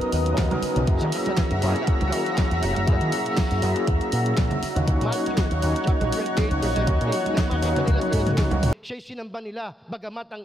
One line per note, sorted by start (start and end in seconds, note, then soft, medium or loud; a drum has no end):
0.00 0.35 F#3 medium
0.00 0.35 B3 medium
0.00 0.84 B3 medium
0.00 0.35 C#4 medium
0.00 0.36 D#4 medium
0.00 0.36 A#4 medium
0.00 0.83 A#4 medium
0.00 0.83 D#5 medium
0.00 closed hi-hat soft
0.12 0.32 D#2 medium
0.12 open hi-hat loud
0.26 closed hi-hat soft
0.37 0.48 D#2 medium
0.37 0.48 F#3 medium
0.37 0.48 B3 medium
0.37 0.48 C#4 medium
0.37 0.48 D#4 medium
0.37 0.48 A#4 medium
0.37 kick loud
0.37 snare loud
0.37 open hi-hat medium
0.51 0.85 F#3 medium
0.51 0.85 B3 medium
0.51 0.85 C#4 medium
0.51 0.85 D#4 medium
0.51 0.85 A#4 medium
0.51 closed hi-hat soft
0.51 high conga medium
0.51 low conga medium
0.62 muted picked electric bass stroke soft
0.62 open hi-hat loud
0.76 0.85 B1 medium
0.76 closed hi-hat soft
0.76 low conga medium
0.87 0.98 F#2 loud
0.87 1.59 F#3 medium
0.87 1.60 A#3 medium
0.87 1.60 C#4 medium
0.87 1.60 E4 medium
0.87 4.59 F#4 medium
0.87 1.60 G#4 medium
0.87 4.59 E5 medium
0.87 4.59 A#5 medium
0.87 kick loud
0.87 closed hi-hat medium
1.01 1.10 D#3 medium
1.01 closed hi-hat soft
1.12 open hi-hat loud
1.26 closed hi-hat soft
1.26 high conga medium
1.37 kick loud
1.37 snare loud
1.37 closed hi-hat medium
1.51 1.60 F#2 medium
1.51 closed hi-hat soft
1.61 1.73 F#2 loud
1.61 2.84 F#3 medium
1.61 2.85 A#3 medium
1.61 2.85 C#4 medium
1.61 2.85 E4 medium
1.61 2.85 G#4 medium
1.61 open hi-hat loud
1.76 closed hi-hat soft
1.87 muted picked electric bass stroke soft
1.87 kick loud
1.87 closed hi-hat medium
2.01 2.10 C#2 medium
2.01 closed hi-hat soft
2.01 high conga medium
2.12 open hi-hat loud
2.26 closed hi-hat soft
2.38 kick loud
2.38 snare loud
2.38 closed hi-hat medium
2.51 2.60 E2 loud
2.51 closed hi-hat soft
2.62 2.73 F#1 medium
2.62 open hi-hat loud
2.76 2.85 F#1 medium
2.76 closed hi-hat soft
2.76 high conga medium
2.87 2.98 F#2 medium
2.87 3.60 F#3 medium
2.87 3.60 A#3 medium
2.87 3.60 C#4 medium
2.87 3.60 E4 medium
2.87 3.61 G#4 medium
2.87 kick loud
2.87 closed hi-hat medium
3.01 3.10 D#3 medium
3.01 closed hi-hat soft
3.12 open hi-hat medium
3.26 closed hi-hat soft
3.37 kick loud
3.37 snare loud
3.37 closed hi-hat medium
3.51 3.60 F#2 medium
3.51 closed hi-hat soft
3.62 3.73 F#2 loud
3.62 4.61 F#3 medium
3.62 4.61 A#3 medium
3.62 4.62 C#4 medium
3.62 4.62 E4 medium
3.62 4.62 G#4 medium
3.62 open hi-hat loud
3.76 closed hi-hat soft
3.87 3.98 E2 medium
3.87 kick loud
3.87 closed hi-hat medium
4.01 closed hi-hat soft
4.12 4.32 A#2 medium
4.12 open hi-hat loud
4.26 closed hi-hat soft
4.37 4.48 A#2 medium
4.37 kick loud
4.37 snare loud
4.37 closed hi-hat medium
4.50 closed hi-hat soft
4.50 high conga medium
4.50 low conga medium
4.62 8.73 D#4 medium
4.62 8.73 C#5 medium
4.62 8.73 F#5 medium
4.62 muted picked electric bass stroke soft
4.62 open hi-hat loud
4.76 4.85 D#2 loud
4.76 closed hi-hat soft
4.76 low conga medium
4.87 4.98 D#2 loud
4.87 5.60 F#3 medium
4.87 5.60 A#3 medium
4.87 5.60 C#4 medium
4.87 5.60 D#4 medium
4.87 5.61 F#4 medium
4.87 kick loud
4.87 closed hi-hat medium
5.01 5.10 A#2 medium
5.01 closed hi-hat soft
5.12 open hi-hat loud
5.26 closed hi-hat soft
5.26 high conga medium
5.37 kick loud
5.37 snare loud
5.37 closed hi-hat medium
5.51 5.60 D#2 medium
5.51 closed hi-hat soft
5.62 5.73 D#2 loud
5.62 6.85 F#3 medium
5.62 6.85 A#3 medium
5.62 6.85 C#4 medium
5.62 6.86 D#4 medium
5.62 6.86 F#4 medium
5.62 open hi-hat medium
5.76 closed hi-hat soft
5.87 muted picked electric bass stroke soft
5.87 kick loud
5.87 closed hi-hat medium
6.01 6.10 A#1 medium
6.01 closed hi-hat soft
6.01 high conga medium
6.12 open hi-hat loud
6.26 closed hi-hat soft
6.37 kick loud
6.37 snare loud
6.37 closed hi-hat medium
6.51 6.60 C#2 medium
6.51 closed hi-hat soft
6.63 6.73 A#1 medium
6.63 open hi-hat medium
6.76 6.85 A#1 medium
6.76 closed hi-hat soft
6.76 high conga medium
6.87 6.98 D#2 loud
6.87 7.59 F#3 medium
6.87 7.60 A#3 medium
6.87 7.60 C#4 medium
6.87 7.60 D#4 medium
6.87 7.60 F#4 medium
6.87 kick loud
6.87 closed hi-hat medium
7.01 7.10 A#2 medium
7.01 closed hi-hat soft
7.12 open hi-hat medium
7.26 closed hi-hat soft
7.26 high conga medium
7.37 kick loud
7.37 snare loud
7.37 closed hi-hat medium
7.51 7.60 D#2 medium
7.51 closed hi-hat soft
7.62 7.73 D#2 loud
7.62 8.35 F#3 medium
7.62 8.35 A#3 medium
7.62 8.35 C#4 medium
7.62 8.36 D#4 medium
7.62 8.36 F#4 medium
7.62 open hi-hat loud
7.76 closed hi-hat soft
7.76 low conga medium
7.87 7.98 C#2 medium
7.87 kick loud
7.87 closed hi-hat medium
7.87 high tom medium
8.01 closed hi-hat soft
8.01 high tom medium
8.12 8.32 G#2 medium
8.12 kick medium
8.12 open hi-hat loud
8.27 closed hi-hat soft
8.27 mid tom medium
8.37 8.48 F#3 medium
8.37 8.48 A#3 medium
8.37 8.48 C#4 medium
8.37 8.48 D#4 medium
8.37 8.48 F#4 medium
8.37 kick loud
8.37 snare loud
8.37 open hi-hat medium
8.37 mid tom medium
8.51 8.60 C#2 medium
8.51 8.73 F#3 medium
8.51 8.73 A#3 medium
8.51 8.73 C#4 medium
8.51 8.73 D#4 medium
8.51 8.73 F#4 medium
8.51 closed hi-hat soft
8.51 high conga medium
8.51 low conga medium
8.62 8.73 C#2 medium
8.62 mid tom medium
8.62 open hi-hat medium